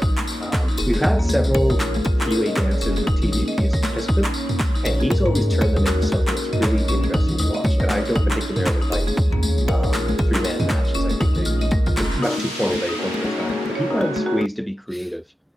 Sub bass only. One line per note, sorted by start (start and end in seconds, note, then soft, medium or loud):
0.02 0.13 A#1 loud
0.78 0.98 F1 medium
1.04 1.46 D#2 medium
1.44 2.01 A#1 medium
2.06 2.16 A#1 loud
2.82 3.01 F1 medium
3.07 3.27 F1 medium
3.32 3.43 A#1 medium
4.09 4.20 D#2 medium
4.85 5.05 A#1 medium
5.10 5.52 G#2 medium
5.51 6.07 D#2 loud
6.12 6.23 D#2 loud
6.88 7.08 A#1 medium
7.14 7.33 A#1 medium
7.39 7.50 D#2 medium
8.16 8.26 A#1 loud
8.92 9.11 F1 medium
9.17 9.59 D#2 medium
9.58 10.14 A#1 loud
10.19 10.30 A#1 loud
10.95 11.15 F1 medium
11.21 11.40 C#2 medium
11.46 11.98 A#1 medium
11.97 12.16 F1 loud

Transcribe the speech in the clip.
Um, we've had several three-way dances with TJP as a participant, and he's always turned them into something that's really interesting to watch. And I don't particularly like um, three-man matches. I think they much too formulaic most of the time. But he finds ways to be creative